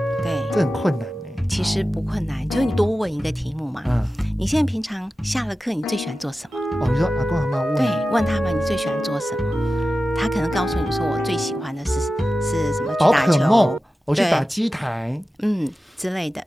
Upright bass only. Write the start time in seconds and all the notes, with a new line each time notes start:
Already playing: A#1
0.18 A1
1.38 F#1
1.52 G#1
2.72 F#1
3.05 muted upright bass stroke
3.19 B1
3.85 A#1
4.19 G#1
4.52 F#1
5.19 G#1
6.71 F#1
6.85 G#1
8.19 F1
9.39 G#1
9.52 A#1
10.72 C#2
10.86 A1
11.85 C#2
12.19 G#1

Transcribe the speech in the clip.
对，这很困难呢。其实不困难，就是你多问一个题目嘛。嗯，你现在平常下了课，你最喜欢做什么？哦，你说阿公阿妈问，对，问他们你最喜欢做什么？他可能告诉你说，我最喜欢的是是什么？去打球，我去打机台，嗯之类的。